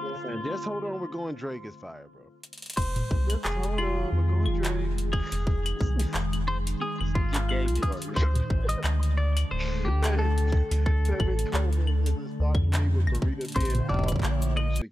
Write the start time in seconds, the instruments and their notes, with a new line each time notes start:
Already playing: clean electric guitar F4
2.43 closed hi-hat
2.53 closed hi-hat
2.58 closed hi-hat
2.62 closed hi-hat
2.66 closed hi-hat
2.70 closed hi-hat
2.73 analog synth bass F1, ambient pad D#3, clean electric guitar C5, kick, closed hi-hat
2.77 closed hi-hat, crash
2.82 closed hi-hat
2.86 ambient pad G#3
2.96 closed hi-hat, mid tom
3.11 analog synth bass C2, kick
3.30 closed hi-hat, claves
3.44 analog synth bass F1, clean electric guitar G#4, clap
3.63 closed hi-hat
3.78 clean electric guitar F4, claves
4.12 analog synth bass F2
4.46 analog synth bass F1, claves
4.65 clap, closed hi-hat
4.98 closed hi-hat
5.13 clean electric guitar G#4, kick, claves
5.32 analog synth bass F1, closed hi-hat
5.47 kick
5.66 closed hi-hat, claves
5.81 analog synth bass C2, kick
5.99 closed hi-hat
6.14 analog synth bass F1, clap
6.33 closed hi-hat, claves
6.48 clean electric guitar C5
6.67 closed hi-hat
6.81 clean electric guitar G#4
7.00 analog synth bass F1, claves
7.15 analog synth bass G#1, clean electric guitar F4, kick
7.34 clap, closed hi-hat
7.49 claves
7.68 analog synth bass C2, closed hi-hat
7.75 closed hi-hat
7.82 clean electric guitar G#4, kick, closed hi-hat
7.92 closed hi-hat
8.02 closed hi-hat
8.16 analog synth bass D2, ambient pad D3, clean electric guitar C5, kick, claves
8.35 closed hi-hat, mid tom
8.50 analog synth bass A1, kick
8.69 clean electric guitar D#5, closed hi-hat
8.77 ambient pad A3
8.84 analog synth bass D2, clap, claves
9.03 closed hi-hat
9.17 clean electric guitar D5
9.37 closed hi-hat, claves
9.51 analog synth bass D1, clean electric guitar C5
9.85 analog synth bass D2, clean electric guitar G4
10.04 clap, closed hi-hat, claves
10.19 clean electric guitar A4
10.38 closed hi-hat
10.52 kick
10.71 analog synth bass D2, closed hi-hat
10.86 clean electric guitar A4, kick
11.05 closed hi-hat
11.20 analog synth bass A1, kick, claves
11.39 closed hi-hat
11.53 analog synth bass D2, clap
11.73 closed hi-hat
11.87 claves
12.06 closed hi-hat
12.40 analog synth bass D2
12.55 analog synth bass F2, kick, claves
12.74 clap, closed hi-hat
13.07 analog synth bass A1, claves
13.15 closed hi-hat
13.22 kick
13.41 closed hi-hat
13.45 closed hi-hat
13.48 closed hi-hat
13.52 analog synth bass A#1, clean electric guitar C5, kick, closed hi-hat
13.56 closed hi-hat
13.61 closed hi-hat
13.65 closed hi-hat
13.70 closed hi-hat
13.75 ambient pad F3, closed hi-hat, mid tom
13.89 analog synth bass F1, clean electric guitar D5, kick
13.94 ambient pad A#3, kick
13.99 kick
14.04 kick
14.08 kick, closed hi-hat, cabasa, claves
14.12 kick
14.16 kick
14.19 analog synth bass A#1, kick, clap
14.42 closed hi-hat, cabasa
14.57 clean electric guitar D#5, claves
14.76 closed hi-hat, cabasa